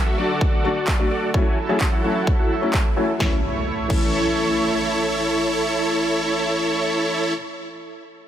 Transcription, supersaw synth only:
0.06 0.16 F#4 medium
0.06 0.16 A4 medium
0.06 0.16 E5 medium
0.18 1.08 F#4 medium
0.18 1.08 A4 medium
0.18 1.08 D5 loud
1.11 1.31 F#4 medium
1.11 1.31 A4 medium
1.11 1.31 D5 medium
1.34 1.58 E4 medium
1.34 1.58 F#4 medium
1.34 1.58 A4 medium
1.34 1.58 C#5 medium
1.34 1.58 G#5 medium
1.69 1.90 E4 medium
1.69 1.90 F#4 medium
1.69 1.90 A4 medium
1.69 1.90 C#5 medium
1.69 1.90 A5 medium
1.93 2.01 E4 medium
1.93 2.01 F#4 medium
1.93 2.01 A4 medium
1.93 2.01 C#5 medium
1.93 2.01 F#5 loud
2.04 2.36 E4 medium
2.04 2.36 F#4 medium
2.04 2.36 A4 medium
2.04 2.36 C#5 medium
2.04 2.36 F#5 medium
2.39 2.54 E4 medium
2.39 2.54 F#4 medium
2.39 2.54 A4 medium
2.39 2.54 C#5 medium
2.39 2.54 F#5 medium
2.97 3.12 E4 medium
2.97 3.12 F#4 medium
2.97 3.12 A4 medium
2.97 3.12 C#5 medium
2.97 3.12 G#5 medium
3.20 3.33 E4 medium
3.20 3.33 A4 medium
3.20 3.33 C#5 medium
3.90 7.33 E4 medium
3.90 7.33 A4 medium
3.90 7.33 C#5 medium

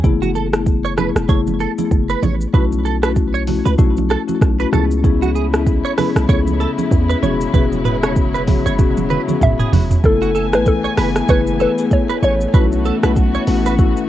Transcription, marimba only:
0.04 0.49 A3 loud
0.04 0.49 B3 medium
0.04 0.49 E4 medium
0.04 0.49 G#4 loud
0.53 0.94 A3 medium
0.53 0.94 B3 medium
0.53 0.94 E4 medium
0.53 0.95 G#4 medium
0.97 1.27 A3 medium
0.97 1.27 B3 medium
0.97 1.27 E4 medium
0.97 1.27 G#4 medium
1.29 1.49 A3 loud
1.29 1.49 B3 medium
1.29 1.49 E4 medium
1.29 1.49 G#4 loud
1.78 1.94 A3 medium
1.78 1.94 B3 medium
1.78 1.94 E4 medium
1.78 1.95 G#4 medium
2.54 2.99 A3 loud
2.54 2.99 C#4 medium
2.54 2.99 E4 medium
2.54 2.99 F#4 loud
3.03 3.44 A3 medium
3.03 3.44 C#4 medium
3.03 3.45 E4 medium
3.03 3.45 F#4 medium
3.48 3.77 A3 medium
3.48 3.77 C#4 medium
3.48 3.77 E4 medium
3.48 3.77 F#4 medium
3.78 3.99 A3 medium
3.78 3.99 C#4 medium
3.78 3.99 E4 medium
3.78 3.99 F#4 loud
4.28 4.44 A3 medium
4.28 4.44 C#4 medium
4.28 4.44 E4 medium
4.28 4.44 F#4 medium
4.59 4.75 A3 medium
4.59 4.71 C#4 medium
4.59 4.71 E4 medium
4.59 4.76 F#4 medium
4.72 5.02 B3 medium
4.72 5.02 C#4 medium
4.72 5.02 E4 medium
4.72 5.02 G#4 loud
5.03 5.49 B3 loud
5.03 5.49 C#4 medium
5.03 5.49 E4 medium
5.03 5.49 G#4 loud
5.53 5.94 B3 medium
5.53 5.94 C#4 medium
5.53 5.95 E4 medium
5.53 5.95 G#4 medium
5.98 6.27 B3 medium
5.98 6.27 C#4 medium
5.98 6.27 E4 medium
5.98 6.27 G#4 medium
6.29 6.49 B3 loud
6.29 6.49 C#4 medium
6.29 6.49 E4 medium
6.29 6.50 G#4 loud
6.78 6.94 B3 medium
6.78 6.94 C#4 medium
6.78 6.94 E4 medium
6.78 6.95 G#4 medium
7.22 7.52 B3 medium
7.22 7.52 C#4 medium
7.22 7.52 F#4 medium
7.22 7.52 G#4 loud
7.54 7.99 B3 loud
7.54 7.99 C#4 medium
7.54 7.99 F#4 medium
7.54 7.99 G#4 loud
8.03 8.44 B3 medium
8.03 8.44 C#4 medium
8.03 8.45 F#4 medium
8.03 8.45 G#4 medium
8.47 8.77 B3 medium
8.47 8.77 C#4 medium
8.47 8.77 F#4 medium
8.47 8.77 G#4 medium
8.79 8.99 B3 medium
8.79 8.99 C#4 medium
8.79 8.99 F#4 medium
8.79 8.99 G#4 loud
9.28 9.44 B3 medium
9.28 9.44 C#4 medium
9.28 9.44 F#4 medium
9.28 9.44 G#4 medium
10.04 10.49 A3 medium
10.04 10.49 B3 medium
10.04 10.49 E4 medium
10.04 10.49 A4 loud
10.53 10.94 A3 medium
10.53 10.94 B3 medium
10.53 10.95 E4 medium
10.53 10.95 G#4 medium
10.97 11.27 A3 medium
10.97 11.27 B3 medium
10.97 11.27 E4 medium
10.97 11.27 G#4 medium
11.29 11.49 A3 medium
11.29 11.49 B3 medium
11.29 11.49 E4 medium
11.29 11.50 G#4 loud
11.78 11.94 A3 medium
11.78 11.95 B3 medium
11.78 11.95 E4 medium
11.78 11.95 G#4 medium
12.54 12.99 A3 loud
12.54 12.99 C#4 medium
12.54 12.99 E4 medium
12.54 12.99 F#4 loud
13.03 13.45 A3 medium
13.03 13.45 C#4 medium
13.03 13.45 E4 medium
13.03 13.45 F#4 medium
13.48 13.77 A3 medium
13.48 13.77 C#4 medium
13.48 13.77 E4 medium
13.48 13.77 F#4 medium
13.79 13.99 A3 medium
13.79 13.99 C#4 medium
13.79 13.99 E4 medium
13.79 13.99 F#4 loud

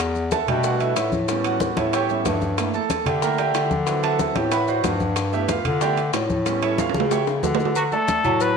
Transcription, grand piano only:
0.32 0.48 A4 medium
0.32 0.47 E5 medium
0.32 0.48 F#5 medium
0.32 0.48 A5 loud
0.47 0.94 G3 medium
0.47 0.94 A3 soft
0.47 0.94 D4 soft
0.47 0.64 F#4 medium
0.47 0.64 G4 medium
0.47 0.64 D5 medium
0.47 0.64 E5 medium
0.47 0.64 G5 medium
0.65 0.80 F#4 medium
0.65 0.80 B4 medium
0.65 0.80 D5 medium
0.65 0.80 F#5 medium
0.81 1.11 E4 medium
0.81 1.11 A4 medium
0.81 1.11 B4 medium
0.81 1.11 E5 medium
1.28 2.08 G3 medium
1.28 2.09 B3 medium
1.28 2.09 C#4 medium
1.45 1.75 F#4 medium
1.45 1.75 F#5 medium
1.77 1.93 E4 medium
1.77 1.93 A4 medium
1.77 1.92 C#5 medium
1.77 1.93 E5 medium
1.94 2.09 G4 medium
1.94 2.09 C#5 medium
1.94 2.09 E5 medium
1.94 2.09 G5 medium
2.10 2.24 G3 soft
2.10 2.24 B3 soft
2.10 2.25 C#4 soft
2.10 2.40 E4 medium
2.10 2.40 A4 medium
2.10 2.40 C#5 medium
2.10 2.40 E5 medium
2.58 2.79 A3 medium
2.58 2.79 A#3 soft
2.58 2.80 E4 medium
2.74 3.04 A4 medium
2.74 3.04 A5 loud
3.06 3.22 G4 medium
3.06 3.22 D5 medium
3.06 3.21 E5 medium
3.06 3.21 G5 medium
3.22 3.37 A3 medium
3.22 3.37 A#3 soft
3.22 3.37 E4 medium
3.22 3.38 A#4 medium
3.22 3.37 E5 medium
3.22 3.37 G5 medium
3.22 3.38 A#5 medium
3.38 3.69 G4 medium
3.38 3.69 D5 medium
3.38 3.69 E5 medium
3.38 3.68 G5 medium
3.86 4.33 F#3 medium
3.86 4.34 C4 soft
3.86 4.34 E4 medium
3.86 4.51 B4 medium
4.03 4.33 A4 medium
4.03 4.33 E5 medium
4.03 4.33 F#5 medium
4.03 4.33 A5 loud
4.35 4.50 F#3 soft
4.35 4.50 B3 soft
4.35 4.50 C4 soft
4.35 4.50 E4 soft
4.35 4.51 G4 medium
4.35 4.51 G5 medium
4.52 4.68 B4 medium
4.52 4.68 E5 medium
4.52 4.66 F#5 medium
4.52 4.67 B5 loud
4.68 4.98 F#4 medium
4.68 4.98 C5 medium
4.68 4.98 D5 medium
4.68 4.98 F#5 medium
5.32 5.54 A3 medium
5.32 5.54 B3 medium
5.32 5.49 E4 medium
5.32 5.49 G4 medium
5.32 5.49 B4 medium
5.32 5.48 E5 medium
5.49 5.79 F4 medium
5.49 5.79 F5 medium
5.81 5.96 A3 soft
5.81 5.96 B3 soft
5.81 5.96 E4 medium
5.81 5.97 G4 medium
5.81 5.97 D5 medium
5.81 5.97 E5 medium
5.81 5.97 G5 loud
6.46 6.92 G3 medium
6.46 6.92 B3 soft
6.46 6.93 C#4 medium
6.63 6.78 E4 medium
6.63 6.78 A4 medium
6.63 6.78 C#5 medium
6.63 6.78 E5 medium
6.79 7.09 F4 medium
6.79 7.09 F5 medium
7.12 7.21 G4 medium
7.12 7.21 C#5 medium
7.12 7.21 E5 medium
7.12 7.21 G5 medium
7.92 8.19 A3 medium
7.92 8.19 A4 medium
7.92 8.19 D5 medium
8.24 8.51 F#3 medium
8.24 8.51 F#4 medium
8.24 8.51 F#5 medium

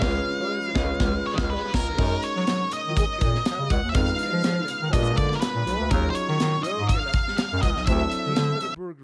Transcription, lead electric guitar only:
0.00 1.70 F5 medium
1.26 1.33 C#5 medium
1.50 1.74 B4 loud
1.75 2.25 A#4 medium
2.24 2.73 C#5 medium
2.73 2.95 D#5 medium
2.97 3.73 D#5 loud
3.71 3.88 F#5 loud
3.89 3.95 E5 medium
3.95 4.92 F5 medium
4.93 5.16 D#5 loud
5.17 5.34 D5 medium
5.35 5.40 A#4 medium
5.41 5.90 B4 loud
5.91 6.10 A#4 medium
6.10 6.16 C5 medium
6.15 6.63 C#5 loud
6.63 6.88 D#5 loud
6.89 7.36 F5 loud
7.37 7.61 F5 loud
7.62 7.85 D#5 loud
7.86 8.74 E5 loud

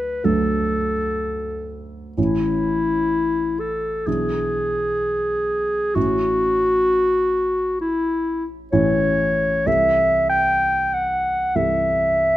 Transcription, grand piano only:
0.00 0.20 D2 soft
0.00 0.20 F#3 soft
0.00 0.20 A3 soft
0.00 0.20 D4 soft
0.24 2.13 D2 soft
0.24 2.13 F#3 soft
0.24 2.13 A3 soft
0.24 2.13 D4 soft
2.17 4.03 A1 soft
2.17 4.03 E3 soft
2.17 4.03 C#4 soft
2.17 4.03 E4 soft
4.06 5.92 B1 soft
4.06 5.92 E3 soft
4.06 5.92 D4 soft
4.06 5.92 E4 soft
5.95 8.69 A1 soft
5.95 8.69 E3 soft
5.95 8.69 C#4 soft
5.95 8.69 E4 soft
8.72 9.64 A1 soft
8.72 9.64 E3 soft
8.72 9.64 C#4 soft
8.72 9.64 E4 soft
9.66 11.52 C2 soft
9.66 11.51 E3 soft
9.66 11.51 E4 soft
9.66 11.52 A4 soft
11.55 12.36 C2 soft
11.55 12.36 E3 soft
11.55 12.36 E4 soft
11.55 12.36 A4 soft

